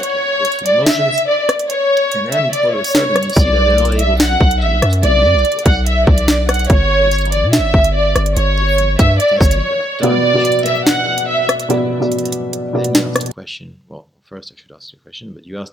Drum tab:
HH |x-----------------------x---x---x---x-----------x-----------------x-----------------x-----x-----|x-----------------------x-----------x-----------x-----------------x-----x-----------x---x---x---|x-----------------------x---x---x---x-----------x-----------------x-----------------x-----x-----|x-----------------------x---x---x---x-----------x-----------------x-----x-----------x--x--x--x--|
SD |------------------------------------------------o-----------------------------------r-----------|------------------------------------------------------------------------o-----------r-----------|------------------------------------------------o-----------------------------------r-----------|------------------------------------------------------------------------o-----------r-----------|
BD |------------------------------------------------------------------------------------------------|------------------------------------------------------------------------------------------------|o-----------------------------------------------------------o-----------------------------------|------------------------------------o-----------------------o-----------------------------------|

HH |x-----------------------x---x---x---x-----------x-----------------x-----------------x-----x-----|x-----------------------x-----------x-----------x-----------------x-----------------------------|x-----------------------x---x---x---x-----------x-----------------x-----------------x-----x-----|x-----------------------x---x---x---x-----------x-----------------x-----x-----------x--x--x-----|
SD |------------------------------------------------o-----------------------------------r-----------|------------------------------------------------------------------------------------------------|------------------------------------------------o-----------------------------------r-----------|------------------------------------------------------------------------o-----------r-----------|
BD |o-----------------------------------------------------------o-----------------------------------|------------------------------------o-----------------------o-----------------------------------|------------------------------------------------------------------------------------------------|------------------------------------------------------------------------------------------------|